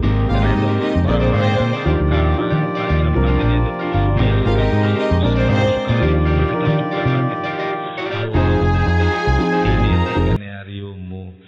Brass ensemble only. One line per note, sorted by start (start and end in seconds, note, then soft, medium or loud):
0.01 1.83 G#3 medium
0.01 1.06 C4 medium
0.01 1.06 G4 medium
1.06 1.84 A#3 medium
1.06 4.16 D5 medium
1.86 3.15 D#3 medium
1.86 4.18 F4 medium
1.86 3.15 G4 medium
3.15 4.19 C3 medium
3.15 4.19 A#3 medium
4.19 6.00 G#3 medium
4.19 5.23 C4 medium
4.19 5.22 G4 medium
5.23 6.00 A#3 medium
5.23 8.17 D5 medium
6.02 8.17 D#3 medium
6.02 8.17 F4 medium
6.02 8.17 G4 medium
8.34 10.36 F3 medium
8.34 10.36 C4 medium
8.34 10.36 D#4 medium
8.34 10.36 G#4 medium